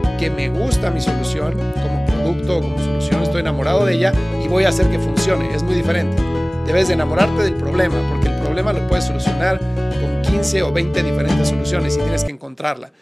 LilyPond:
<<
  \new Staff \with { instrumentName = "Steel-string acoustic guitar" } { \time 6/8 \key b \mixolydian \tempo 4. = 59 <b dis' fis' cis''>16 <dis' fis' cis''>8 <dis' fis' cis''>16 <b dis' fis' cis''>8 <b dis' fis' cis''>16 <dis' fis' cis''>8 <dis' fis' cis''>16 <b dis' fis' cis''>8 | <d e a d' a' d''>16 <a d' a' d''>8 <a d' a' d''>16 <a d' a' d''>8 <d e a d' a' d''>16 <a d' a' d''>8 <a d' a' d''>16 <a d' a' d''>8 | <a e' gis' cis''>16 <e' gis' cis''>8 <e' gis' cis''>16 <a e' gis' cis''>8 <a e' gis' cis''>16 <e' gis' cis''>8 <e' gis' cis''>16 <a e' gis' cis''>8 | <e b e' gis' b'>16 <e' gis' b'>8 <e' gis' b'>16 <b e' gis' b'>8 <e b e' gis' b'>16 <e' gis' b'>8 <e' gis' b'>16 <b e' gis' b'>8 |
<b dis' fis' cis''>16 <dis' fis' cis''>8 <dis' fis' cis''>16 <b dis' fis' cis''>8 <b dis' fis' cis''>16 <dis' fis' cis''>8 <dis' fis' cis''>16 <b dis' fis' cis''>8 | <d e a d' a' d''>16 <a d' a' d''>8 <a d' a' d''>16 <a d' a' d''>8 <d e a d' a' d''>16 <a d' a' d''>8 <a d' a' d''>16 <a d' a' d''>8 | }
  \new Staff \with { instrumentName = "Fingered electric bass" } { \clef bass \time 6/8 \key b \mixolydian b,,8 b,,8 b,,8 b,,8 b,,8 cis,8 | d,8 d,8 d,8 d,8 d,8 b,8 | a,,8 a,,8 a,,8 a,,8 a,,8 fis,8 | e,,8 e,,8 e,,8 e,,8 e,,8 cis,8 |
b,,8 b,,8 b,,8 b,,8 b,,8 cis,8 | d,8 d,8 d,8 d,8 d,8 gis,,8 | }
  \new DrumStaff \with { instrumentName = "Drums" } \drummode { \time 6/8 <hh bd>8 hh8 <hh bd>8 <hh sn>8 hh8 hh8 | <hh bd>8 hh8 hh8 <hh sn>8 hh8 hh8 | <hh bd>8 hh8 <hh bd>8 <hh sn>8 hh8 hh8 | <hh bd>8 hh8 hh8 <hh sn>8 hh8 hh8 |
<hh bd>8 hh8 <hh bd>8 <hh sn>8 hh8 hh8 | <hh bd>8 hh8 hh8 <hh sn>8 hh8 hh8 | }
>>